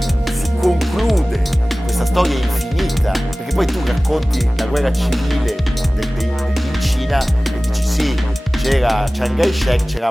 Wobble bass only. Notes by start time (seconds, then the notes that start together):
Already playing: F1
0.46 C#2
0.99 A#1
1.53 A#1
2.79 F1
3.51 A#1
3.87 A#1
4.41 A#1
5.67 F1
6.21 C#2
6.74 A#1
7.28 A#1
8.54 F1
9.07 C#2
9.61 G#1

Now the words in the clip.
si conclude questa storia infinita, perché poi tu racconti la guerra civile de- de- de- in Cina e dici sì, c'era Chiang Kai-shek, c'era